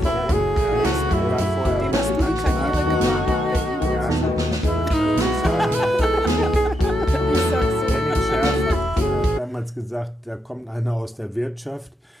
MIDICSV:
0, 0, Header, 1, 7, 480
1, 0, Start_track
1, 0, Tempo, 541516
1, 264, Time_signature, 4, 2, 24, 8
1, 8332, End_track
2, 0, Start_track
2, 0, Title_t, "Tenor saxophone"
2, 0, Program_c, 0, 66
2, 45, Note_on_c, 0, 64, 89
2, 287, Note_on_c, 0, 68, 95
2, 300, Note_off_c, 0, 64, 0
2, 751, Note_on_c, 0, 66, 88
2, 765, Note_off_c, 0, 68, 0
2, 1009, Note_on_c, 0, 64, 86
2, 1022, Note_off_c, 0, 66, 0
2, 1238, Note_off_c, 0, 64, 0
2, 1250, Note_on_c, 0, 64, 92
2, 1686, Note_off_c, 0, 64, 0
2, 1714, Note_on_c, 0, 61, 81
2, 1964, Note_on_c, 0, 66, 92
2, 1977, Note_off_c, 0, 61, 0
2, 3876, Note_off_c, 0, 66, 0
2, 4123, Note_on_c, 0, 64, 80
2, 4373, Note_on_c, 0, 63, 89
2, 4386, Note_off_c, 0, 64, 0
2, 4618, Note_on_c, 0, 66, 78
2, 4632, Note_off_c, 0, 63, 0
2, 4848, Note_on_c, 0, 68, 89
2, 4861, Note_off_c, 0, 66, 0
2, 5094, Note_on_c, 0, 71, 103
2, 5107, Note_off_c, 0, 68, 0
2, 5321, Note_off_c, 0, 71, 0
2, 5331, Note_on_c, 0, 69, 100
2, 5565, Note_on_c, 0, 68, 89
2, 5579, Note_off_c, 0, 69, 0
2, 5796, Note_off_c, 0, 68, 0
2, 5811, Note_on_c, 0, 68, 89
2, 5914, Note_off_c, 0, 68, 0
2, 6060, Note_on_c, 0, 69, 89
2, 6968, Note_off_c, 0, 69, 0
2, 7013, Note_on_c, 0, 69, 92
2, 7740, Note_on_c, 0, 64, 89
2, 7753, Note_off_c, 0, 69, 0
2, 7962, Note_off_c, 0, 64, 0
2, 7986, Note_on_c, 0, 68, 74
2, 8332, Note_off_c, 0, 68, 0
2, 8332, End_track
3, 0, Start_track
3, 0, Title_t, "Clean electric guitar"
3, 0, Program_c, 1, 27
3, 736, Note_on_c, 1, 61, 72
3, 742, Note_on_c, 1, 64, 82
3, 750, Note_on_c, 1, 69, 84
3, 857, Note_off_c, 1, 61, 0
3, 860, Note_off_c, 1, 64, 0
3, 864, Note_off_c, 1, 69, 0
3, 1693, Note_on_c, 1, 61, 63
3, 1700, Note_on_c, 1, 64, 78
3, 1702, Note_on_c, 1, 69, 79
3, 1816, Note_off_c, 1, 61, 0
3, 1820, Note_off_c, 1, 64, 0
3, 1821, Note_off_c, 1, 69, 0
3, 2658, Note_on_c, 1, 59, 68
3, 2666, Note_on_c, 1, 63, 66
3, 2670, Note_on_c, 1, 69, 77
3, 2779, Note_off_c, 1, 59, 0
3, 2783, Note_off_c, 1, 63, 0
3, 2786, Note_off_c, 1, 69, 0
3, 3623, Note_on_c, 1, 59, 80
3, 3627, Note_on_c, 1, 63, 77
3, 3631, Note_on_c, 1, 69, 90
3, 3742, Note_off_c, 1, 59, 0
3, 3744, Note_off_c, 1, 63, 0
3, 3746, Note_off_c, 1, 69, 0
3, 4582, Note_on_c, 1, 59, 65
3, 4585, Note_on_c, 1, 63, 71
3, 4593, Note_on_c, 1, 68, 78
3, 4702, Note_off_c, 1, 59, 0
3, 4703, Note_off_c, 1, 63, 0
3, 4707, Note_off_c, 1, 68, 0
3, 5547, Note_on_c, 1, 59, 83
3, 5555, Note_on_c, 1, 63, 72
3, 5559, Note_on_c, 1, 68, 88
3, 5664, Note_off_c, 1, 59, 0
3, 5668, Note_off_c, 1, 63, 0
3, 5670, Note_off_c, 1, 68, 0
3, 6511, Note_on_c, 1, 61, 75
3, 6516, Note_on_c, 1, 66, 76
3, 6524, Note_on_c, 1, 69, 83
3, 6626, Note_off_c, 1, 61, 0
3, 6628, Note_off_c, 1, 66, 0
3, 6632, Note_off_c, 1, 69, 0
3, 7466, Note_on_c, 1, 61, 82
3, 7472, Note_on_c, 1, 66, 90
3, 7481, Note_on_c, 1, 69, 88
3, 7583, Note_off_c, 1, 61, 0
3, 7586, Note_off_c, 1, 66, 0
3, 7590, Note_off_c, 1, 69, 0
3, 8332, End_track
4, 0, Start_track
4, 0, Title_t, "Horn section"
4, 0, Program_c, 2, 61
4, 255, Note_on_c, 2, 66, 85
4, 257, Note_on_c, 2, 57, 78
4, 258, Note_on_c, 2, 49, 85
4, 1908, Note_off_c, 2, 66, 0
4, 1909, Note_off_c, 2, 57, 0
4, 1910, Note_off_c, 2, 49, 0
4, 2174, Note_on_c, 2, 54, 75
4, 2177, Note_on_c, 2, 63, 73
4, 2181, Note_on_c, 2, 69, 80
4, 3827, Note_off_c, 2, 54, 0
4, 3829, Note_off_c, 2, 63, 0
4, 3831, Note_off_c, 2, 69, 0
4, 4113, Note_on_c, 2, 56, 75
4, 4118, Note_on_c, 2, 71, 80
4, 4119, Note_on_c, 2, 64, 73
4, 5756, Note_off_c, 2, 56, 0
4, 5759, Note_off_c, 2, 71, 0
4, 5760, Note_off_c, 2, 64, 0
4, 6026, Note_on_c, 2, 64, 79
4, 6029, Note_on_c, 2, 69, 91
4, 6030, Note_on_c, 2, 54, 72
4, 7672, Note_off_c, 2, 64, 0
4, 7673, Note_off_c, 2, 69, 0
4, 7674, Note_off_c, 2, 54, 0
4, 7949, Note_on_c, 2, 52, 75
4, 7949, Note_on_c, 2, 61, 80
4, 7954, Note_on_c, 2, 68, 90
4, 8332, Note_off_c, 2, 52, 0
4, 8332, Note_off_c, 2, 61, 0
4, 8332, Note_off_c, 2, 68, 0
4, 8332, End_track
5, 0, Start_track
5, 0, Title_t, "Upright piano"
5, 0, Program_c, 3, 0
5, 0, Note_on_c, 3, 52, 71
5, 0, Note_on_c, 3, 57, 68
5, 0, Note_on_c, 3, 61, 66
5, 0, Note_on_c, 3, 66, 79
5, 130, Note_off_c, 3, 52, 0
5, 131, Note_off_c, 3, 61, 0
5, 133, Note_off_c, 3, 57, 0
5, 135, Note_off_c, 3, 66, 0
5, 258, Note_on_c, 3, 57, 62
5, 260, Note_on_c, 3, 52, 69
5, 266, Note_on_c, 3, 61, 64
5, 266, Note_on_c, 3, 66, 81
5, 489, Note_off_c, 3, 57, 0
5, 490, Note_off_c, 3, 52, 0
5, 493, Note_off_c, 3, 61, 0
5, 493, Note_off_c, 3, 66, 0
5, 625, Note_on_c, 3, 52, 67
5, 633, Note_on_c, 3, 57, 60
5, 637, Note_on_c, 3, 61, 59
5, 640, Note_on_c, 3, 66, 70
5, 853, Note_off_c, 3, 52, 0
5, 857, Note_off_c, 3, 57, 0
5, 859, Note_off_c, 3, 61, 0
5, 860, Note_off_c, 3, 66, 0
5, 978, Note_on_c, 3, 52, 70
5, 983, Note_on_c, 3, 57, 55
5, 992, Note_on_c, 3, 61, 56
5, 992, Note_on_c, 3, 66, 65
5, 1286, Note_off_c, 3, 52, 0
5, 1288, Note_off_c, 3, 57, 0
5, 1292, Note_off_c, 3, 66, 0
5, 1293, Note_off_c, 3, 61, 0
5, 1460, Note_on_c, 3, 52, 65
5, 1464, Note_on_c, 3, 57, 64
5, 1468, Note_on_c, 3, 61, 58
5, 1469, Note_on_c, 3, 66, 77
5, 1691, Note_off_c, 3, 52, 0
5, 1693, Note_off_c, 3, 57, 0
5, 1695, Note_off_c, 3, 61, 0
5, 1695, Note_off_c, 3, 66, 0
5, 1824, Note_on_c, 3, 52, 75
5, 1825, Note_on_c, 3, 61, 59
5, 1826, Note_on_c, 3, 57, 65
5, 1832, Note_on_c, 3, 66, 78
5, 2053, Note_off_c, 3, 52, 0
5, 2053, Note_off_c, 3, 61, 0
5, 2054, Note_off_c, 3, 57, 0
5, 2057, Note_off_c, 3, 66, 0
5, 2177, Note_on_c, 3, 51, 66
5, 2178, Note_on_c, 3, 57, 57
5, 2185, Note_on_c, 3, 59, 67
5, 2186, Note_on_c, 3, 66, 67
5, 2410, Note_off_c, 3, 51, 0
5, 2410, Note_off_c, 3, 57, 0
5, 2414, Note_off_c, 3, 59, 0
5, 2414, Note_off_c, 3, 66, 0
5, 2536, Note_on_c, 3, 51, 79
5, 2536, Note_on_c, 3, 59, 69
5, 2537, Note_on_c, 3, 57, 68
5, 2539, Note_on_c, 3, 66, 88
5, 2769, Note_off_c, 3, 51, 0
5, 2769, Note_off_c, 3, 59, 0
5, 2770, Note_off_c, 3, 57, 0
5, 2771, Note_off_c, 3, 66, 0
5, 2888, Note_on_c, 3, 51, 76
5, 2893, Note_on_c, 3, 59, 68
5, 2894, Note_on_c, 3, 57, 71
5, 2897, Note_on_c, 3, 80, 82
5, 3201, Note_off_c, 3, 51, 0
5, 3204, Note_off_c, 3, 57, 0
5, 3204, Note_off_c, 3, 59, 0
5, 3206, Note_off_c, 3, 80, 0
5, 3371, Note_on_c, 3, 51, 80
5, 3381, Note_on_c, 3, 57, 67
5, 3381, Note_on_c, 3, 59, 73
5, 3385, Note_on_c, 3, 66, 89
5, 3607, Note_off_c, 3, 51, 0
5, 3612, Note_off_c, 3, 57, 0
5, 3612, Note_off_c, 3, 59, 0
5, 3614, Note_off_c, 3, 66, 0
5, 3742, Note_on_c, 3, 51, 85
5, 3746, Note_on_c, 3, 59, 79
5, 3747, Note_on_c, 3, 57, 74
5, 3754, Note_on_c, 3, 66, 82
5, 3973, Note_off_c, 3, 51, 0
5, 3974, Note_off_c, 3, 59, 0
5, 3975, Note_off_c, 3, 57, 0
5, 3978, Note_off_c, 3, 66, 0
5, 4101, Note_on_c, 3, 52, 66
5, 4107, Note_on_c, 3, 59, 59
5, 4108, Note_on_c, 3, 63, 62
5, 4111, Note_on_c, 3, 68, 78
5, 4332, Note_off_c, 3, 52, 0
5, 4335, Note_off_c, 3, 59, 0
5, 4336, Note_off_c, 3, 63, 0
5, 4337, Note_off_c, 3, 68, 0
5, 4466, Note_on_c, 3, 52, 62
5, 4470, Note_on_c, 3, 59, 62
5, 4478, Note_on_c, 3, 63, 54
5, 4479, Note_on_c, 3, 68, 72
5, 4695, Note_off_c, 3, 52, 0
5, 4697, Note_off_c, 3, 59, 0
5, 4700, Note_off_c, 3, 63, 0
5, 4701, Note_off_c, 3, 68, 0
5, 4821, Note_on_c, 3, 52, 65
5, 4825, Note_on_c, 3, 63, 58
5, 4830, Note_on_c, 3, 59, 57
5, 4834, Note_on_c, 3, 68, 68
5, 5128, Note_off_c, 3, 52, 0
5, 5130, Note_off_c, 3, 63, 0
5, 5132, Note_off_c, 3, 59, 0
5, 5134, Note_off_c, 3, 68, 0
5, 5305, Note_on_c, 3, 52, 60
5, 5309, Note_on_c, 3, 63, 57
5, 5310, Note_on_c, 3, 59, 58
5, 5318, Note_on_c, 3, 68, 74
5, 5534, Note_off_c, 3, 52, 0
5, 5536, Note_off_c, 3, 59, 0
5, 5536, Note_off_c, 3, 63, 0
5, 5540, Note_off_c, 3, 68, 0
5, 5659, Note_on_c, 3, 59, 65
5, 5663, Note_on_c, 3, 52, 71
5, 5665, Note_on_c, 3, 63, 66
5, 5673, Note_on_c, 3, 68, 77
5, 5891, Note_off_c, 3, 59, 0
5, 5893, Note_off_c, 3, 52, 0
5, 5894, Note_off_c, 3, 63, 0
5, 5898, Note_off_c, 3, 68, 0
5, 6017, Note_on_c, 3, 57, 65
5, 6018, Note_on_c, 3, 61, 56
5, 6019, Note_on_c, 3, 52, 63
5, 6021, Note_on_c, 3, 66, 82
5, 6249, Note_off_c, 3, 57, 0
5, 6250, Note_off_c, 3, 61, 0
5, 6251, Note_off_c, 3, 52, 0
5, 6252, Note_off_c, 3, 66, 0
5, 6370, Note_on_c, 3, 52, 68
5, 6375, Note_on_c, 3, 66, 70
5, 6376, Note_on_c, 3, 61, 57
5, 6378, Note_on_c, 3, 57, 64
5, 6606, Note_off_c, 3, 52, 0
5, 6608, Note_off_c, 3, 66, 0
5, 6609, Note_off_c, 3, 61, 0
5, 6610, Note_off_c, 3, 57, 0
5, 6737, Note_on_c, 3, 52, 76
5, 6738, Note_on_c, 3, 57, 72
5, 6744, Note_on_c, 3, 66, 82
5, 6746, Note_on_c, 3, 61, 68
5, 7045, Note_off_c, 3, 52, 0
5, 7046, Note_off_c, 3, 57, 0
5, 7048, Note_off_c, 3, 66, 0
5, 7050, Note_off_c, 3, 61, 0
5, 7223, Note_on_c, 3, 52, 66
5, 7228, Note_on_c, 3, 57, 58
5, 7232, Note_on_c, 3, 61, 63
5, 7236, Note_on_c, 3, 66, 75
5, 7452, Note_off_c, 3, 52, 0
5, 7455, Note_off_c, 3, 57, 0
5, 7456, Note_off_c, 3, 61, 0
5, 7458, Note_off_c, 3, 66, 0
5, 7573, Note_on_c, 3, 52, 75
5, 7577, Note_on_c, 3, 57, 61
5, 7577, Note_on_c, 3, 66, 83
5, 7579, Note_on_c, 3, 61, 64
5, 7807, Note_off_c, 3, 52, 0
5, 7809, Note_off_c, 3, 57, 0
5, 7809, Note_off_c, 3, 66, 0
5, 7810, Note_off_c, 3, 61, 0
5, 7942, Note_on_c, 3, 52, 66
5, 7942, Note_on_c, 3, 57, 66
5, 7944, Note_on_c, 3, 66, 80
5, 7946, Note_on_c, 3, 61, 59
5, 8171, Note_off_c, 3, 52, 0
5, 8171, Note_off_c, 3, 57, 0
5, 8172, Note_off_c, 3, 66, 0
5, 8173, Note_off_c, 3, 61, 0
5, 8293, Note_on_c, 3, 52, 65
5, 8302, Note_on_c, 3, 57, 59
5, 8302, Note_on_c, 3, 61, 62
5, 8302, Note_on_c, 3, 66, 75
5, 8332, Note_off_c, 3, 52, 0
5, 8332, Note_off_c, 3, 57, 0
5, 8332, Note_off_c, 3, 61, 0
5, 8332, Note_off_c, 3, 66, 0
5, 8332, End_track
6, 0, Start_track
6, 0, Title_t, "Fingered electric bass"
6, 0, Program_c, 4, 33
6, 24, Note_on_c, 4, 28, 72
6, 217, Note_off_c, 4, 28, 0
6, 258, Note_on_c, 4, 30, 96
6, 453, Note_off_c, 4, 30, 0
6, 497, Note_on_c, 4, 33, 86
6, 693, Note_off_c, 4, 33, 0
6, 750, Note_on_c, 4, 37, 90
6, 941, Note_off_c, 4, 37, 0
6, 980, Note_on_c, 4, 42, 99
6, 1175, Note_off_c, 4, 42, 0
6, 1226, Note_on_c, 4, 42, 84
6, 1418, Note_off_c, 4, 42, 0
6, 1461, Note_on_c, 4, 30, 85
6, 1656, Note_off_c, 4, 30, 0
6, 1700, Note_on_c, 4, 33, 86
6, 1895, Note_off_c, 4, 33, 0
6, 1940, Note_on_c, 4, 33, 74
6, 2135, Note_off_c, 4, 33, 0
6, 2180, Note_on_c, 4, 35, 93
6, 2375, Note_off_c, 4, 35, 0
6, 2421, Note_on_c, 4, 39, 83
6, 2616, Note_off_c, 4, 39, 0
6, 2656, Note_on_c, 4, 30, 91
6, 2853, Note_off_c, 4, 30, 0
6, 2906, Note_on_c, 4, 47, 101
6, 3099, Note_off_c, 4, 47, 0
6, 3140, Note_on_c, 4, 47, 89
6, 3336, Note_off_c, 4, 47, 0
6, 3383, Note_on_c, 4, 35, 74
6, 3578, Note_off_c, 4, 35, 0
6, 3623, Note_on_c, 4, 39, 76
6, 3818, Note_off_c, 4, 39, 0
6, 3863, Note_on_c, 4, 39, 62
6, 4058, Note_off_c, 4, 39, 0
6, 4103, Note_on_c, 4, 40, 86
6, 4298, Note_off_c, 4, 40, 0
6, 4347, Note_on_c, 4, 44, 88
6, 4540, Note_off_c, 4, 44, 0
6, 4575, Note_on_c, 4, 35, 77
6, 4772, Note_off_c, 4, 35, 0
6, 4829, Note_on_c, 4, 52, 89
6, 5021, Note_off_c, 4, 52, 0
6, 5061, Note_on_c, 4, 47, 82
6, 5256, Note_off_c, 4, 47, 0
6, 5312, Note_on_c, 4, 35, 81
6, 5503, Note_off_c, 4, 35, 0
6, 5540, Note_on_c, 4, 39, 79
6, 5736, Note_off_c, 4, 39, 0
6, 5790, Note_on_c, 4, 35, 83
6, 5982, Note_off_c, 4, 35, 0
6, 6032, Note_on_c, 4, 33, 99
6, 6222, Note_off_c, 4, 33, 0
6, 6273, Note_on_c, 4, 37, 89
6, 6463, Note_off_c, 4, 37, 0
6, 6504, Note_on_c, 4, 40, 92
6, 6697, Note_off_c, 4, 40, 0
6, 6751, Note_on_c, 4, 45, 93
6, 6942, Note_off_c, 4, 45, 0
6, 6989, Note_on_c, 4, 45, 91
6, 7229, Note_on_c, 4, 33, 86
6, 7242, Note_off_c, 4, 45, 0
6, 7420, Note_off_c, 4, 33, 0
6, 7464, Note_on_c, 4, 37, 77
6, 7657, Note_off_c, 4, 37, 0
6, 7712, Note_on_c, 4, 28, 79
6, 7902, Note_off_c, 4, 28, 0
6, 7951, Note_on_c, 4, 30, 89
6, 8141, Note_off_c, 4, 30, 0
6, 8190, Note_on_c, 4, 33, 98
6, 8332, Note_off_c, 4, 33, 0
6, 8332, End_track
7, 0, Start_track
7, 0, Title_t, "Drums"
7, 21, Note_on_c, 9, 36, 92
7, 29, Note_on_c, 9, 42, 68
7, 30, Note_on_c, 9, 38, 36
7, 110, Note_off_c, 9, 36, 0
7, 118, Note_off_c, 9, 42, 0
7, 119, Note_off_c, 9, 38, 0
7, 258, Note_on_c, 9, 42, 79
7, 260, Note_on_c, 9, 36, 110
7, 346, Note_off_c, 9, 42, 0
7, 348, Note_off_c, 9, 36, 0
7, 500, Note_on_c, 9, 36, 95
7, 506, Note_on_c, 9, 42, 73
7, 589, Note_off_c, 9, 36, 0
7, 595, Note_off_c, 9, 42, 0
7, 748, Note_on_c, 9, 42, 87
7, 759, Note_on_c, 9, 38, 94
7, 836, Note_off_c, 9, 42, 0
7, 847, Note_off_c, 9, 38, 0
7, 984, Note_on_c, 9, 36, 87
7, 985, Note_on_c, 9, 42, 59
7, 1072, Note_off_c, 9, 36, 0
7, 1073, Note_off_c, 9, 42, 0
7, 1225, Note_on_c, 9, 42, 89
7, 1313, Note_off_c, 9, 42, 0
7, 1463, Note_on_c, 9, 36, 67
7, 1463, Note_on_c, 9, 42, 62
7, 1551, Note_off_c, 9, 36, 0
7, 1551, Note_off_c, 9, 42, 0
7, 1706, Note_on_c, 9, 42, 74
7, 1715, Note_on_c, 9, 38, 109
7, 1795, Note_off_c, 9, 42, 0
7, 1804, Note_off_c, 9, 38, 0
7, 1943, Note_on_c, 9, 36, 84
7, 1951, Note_on_c, 9, 42, 63
7, 1952, Note_on_c, 9, 38, 30
7, 2032, Note_off_c, 9, 36, 0
7, 2040, Note_off_c, 9, 42, 0
7, 2041, Note_off_c, 9, 38, 0
7, 2078, Note_on_c, 9, 38, 38
7, 2167, Note_off_c, 9, 38, 0
7, 2182, Note_on_c, 9, 36, 109
7, 2184, Note_on_c, 9, 42, 80
7, 2271, Note_off_c, 9, 36, 0
7, 2272, Note_off_c, 9, 42, 0
7, 2423, Note_on_c, 9, 36, 95
7, 2429, Note_on_c, 9, 42, 75
7, 2512, Note_off_c, 9, 36, 0
7, 2517, Note_off_c, 9, 42, 0
7, 2667, Note_on_c, 9, 42, 86
7, 2678, Note_on_c, 9, 38, 84
7, 2755, Note_off_c, 9, 42, 0
7, 2766, Note_off_c, 9, 38, 0
7, 2903, Note_on_c, 9, 42, 52
7, 2905, Note_on_c, 9, 36, 87
7, 2992, Note_off_c, 9, 42, 0
7, 2994, Note_off_c, 9, 36, 0
7, 3143, Note_on_c, 9, 42, 82
7, 3144, Note_on_c, 9, 36, 86
7, 3232, Note_off_c, 9, 36, 0
7, 3232, Note_off_c, 9, 42, 0
7, 3383, Note_on_c, 9, 42, 60
7, 3385, Note_on_c, 9, 36, 62
7, 3471, Note_off_c, 9, 42, 0
7, 3474, Note_off_c, 9, 36, 0
7, 3633, Note_on_c, 9, 38, 55
7, 3721, Note_off_c, 9, 38, 0
7, 3881, Note_on_c, 9, 38, 78
7, 3969, Note_off_c, 9, 38, 0
7, 3999, Note_on_c, 9, 38, 74
7, 4088, Note_off_c, 9, 38, 0
7, 4107, Note_on_c, 9, 36, 109
7, 4112, Note_on_c, 9, 42, 72
7, 4196, Note_off_c, 9, 36, 0
7, 4201, Note_off_c, 9, 42, 0
7, 4347, Note_on_c, 9, 36, 92
7, 4352, Note_on_c, 9, 42, 77
7, 4436, Note_off_c, 9, 36, 0
7, 4441, Note_off_c, 9, 42, 0
7, 4585, Note_on_c, 9, 42, 94
7, 4596, Note_on_c, 9, 38, 92
7, 4674, Note_off_c, 9, 42, 0
7, 4685, Note_off_c, 9, 38, 0
7, 4829, Note_on_c, 9, 36, 88
7, 4831, Note_on_c, 9, 42, 55
7, 4918, Note_off_c, 9, 36, 0
7, 4919, Note_off_c, 9, 42, 0
7, 5068, Note_on_c, 9, 42, 89
7, 5156, Note_off_c, 9, 42, 0
7, 5304, Note_on_c, 9, 42, 63
7, 5310, Note_on_c, 9, 36, 64
7, 5392, Note_off_c, 9, 42, 0
7, 5399, Note_off_c, 9, 36, 0
7, 5558, Note_on_c, 9, 42, 87
7, 5567, Note_on_c, 9, 38, 113
7, 5646, Note_off_c, 9, 42, 0
7, 5655, Note_off_c, 9, 38, 0
7, 5793, Note_on_c, 9, 36, 94
7, 5798, Note_on_c, 9, 42, 69
7, 5881, Note_off_c, 9, 36, 0
7, 5886, Note_off_c, 9, 42, 0
7, 6032, Note_on_c, 9, 36, 105
7, 6035, Note_on_c, 9, 42, 73
7, 6121, Note_off_c, 9, 36, 0
7, 6123, Note_off_c, 9, 42, 0
7, 6271, Note_on_c, 9, 36, 90
7, 6276, Note_on_c, 9, 42, 79
7, 6360, Note_off_c, 9, 36, 0
7, 6364, Note_off_c, 9, 42, 0
7, 6510, Note_on_c, 9, 42, 95
7, 6521, Note_on_c, 9, 38, 97
7, 6598, Note_off_c, 9, 42, 0
7, 6609, Note_off_c, 9, 38, 0
7, 6751, Note_on_c, 9, 36, 87
7, 6755, Note_on_c, 9, 42, 52
7, 6840, Note_off_c, 9, 36, 0
7, 6844, Note_off_c, 9, 42, 0
7, 6985, Note_on_c, 9, 42, 91
7, 6990, Note_on_c, 9, 36, 88
7, 7073, Note_off_c, 9, 42, 0
7, 7078, Note_off_c, 9, 36, 0
7, 7222, Note_on_c, 9, 42, 68
7, 7231, Note_on_c, 9, 36, 71
7, 7311, Note_off_c, 9, 42, 0
7, 7319, Note_off_c, 9, 36, 0
7, 7469, Note_on_c, 9, 42, 75
7, 7478, Note_on_c, 9, 38, 109
7, 7558, Note_off_c, 9, 42, 0
7, 7567, Note_off_c, 9, 38, 0
7, 7711, Note_on_c, 9, 36, 92
7, 7715, Note_on_c, 9, 42, 64
7, 7799, Note_off_c, 9, 36, 0
7, 7804, Note_off_c, 9, 42, 0
7, 7948, Note_on_c, 9, 42, 84
7, 7949, Note_on_c, 9, 36, 100
7, 8036, Note_off_c, 9, 42, 0
7, 8038, Note_off_c, 9, 36, 0
7, 8189, Note_on_c, 9, 36, 94
7, 8189, Note_on_c, 9, 42, 81
7, 8278, Note_off_c, 9, 36, 0
7, 8278, Note_off_c, 9, 42, 0
7, 8332, End_track
0, 0, End_of_file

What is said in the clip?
vom Ja, ja. Bund, ja. Der ist nach Und war vorher Dem hast du die. Karriere gebahnt nach Berlin Ja, so sozusagen. würde ich das nicht sagen. ich sag so. Henning Scherf hat äh, damals gesagt, da kommt einer aus der Wirtschaft